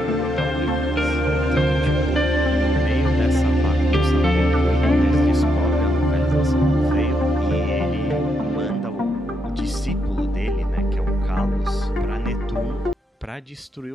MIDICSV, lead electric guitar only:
0, 0, Header, 1, 2, 480
1, 0, Start_track
1, 0, Key_signature, -1, "minor"
1, 0, Tempo, 594059
1, 1265, Time_signature, 4, 2, 24, 8
1, 10447, End_track
2, 0, Start_track
2, 0, Title_t, "Lead electric guitar"
2, 0, Program_c, 0, 29
2, 0, Note_on_c, 0, 69, 77
2, 307, Note_on_c, 0, 72, 86
2, 328, Note_off_c, 0, 69, 0
2, 786, Note_on_c, 0, 70, 86
2, 800, Note_off_c, 0, 72, 0
2, 1268, Note_on_c, 0, 72, 100
2, 1280, Note_off_c, 0, 70, 0
2, 1742, Note_off_c, 0, 72, 0
2, 1746, Note_on_c, 0, 74, 91
2, 2433, Note_off_c, 0, 74, 0
2, 3186, Note_on_c, 0, 67, 104
2, 3409, Note_off_c, 0, 67, 0
2, 3426, Note_on_c, 0, 69, 105
2, 3905, Note_on_c, 0, 62, 78
2, 3920, Note_off_c, 0, 69, 0
2, 6513, Note_off_c, 0, 62, 0
2, 10447, End_track
0, 0, End_of_file